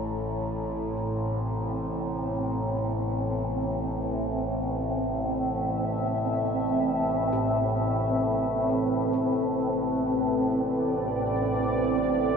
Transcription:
Already playing: A1 A2
0.06 C4
0.43 A4
1.38 B4
4.32 E5
7.33 A2 G4
9.13 A4
10.02 D5

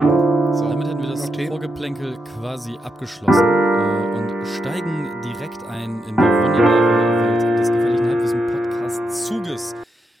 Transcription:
0.00 D3 D4 E4
0.06 F4 C5
3.28 G3 D4
3.32 F4 A4
3.37 A#4
6.18 G3 D4 F4 A4
6.22 C5
6.57 A#2 A#3
6.61 D4 A4
6.66 C5

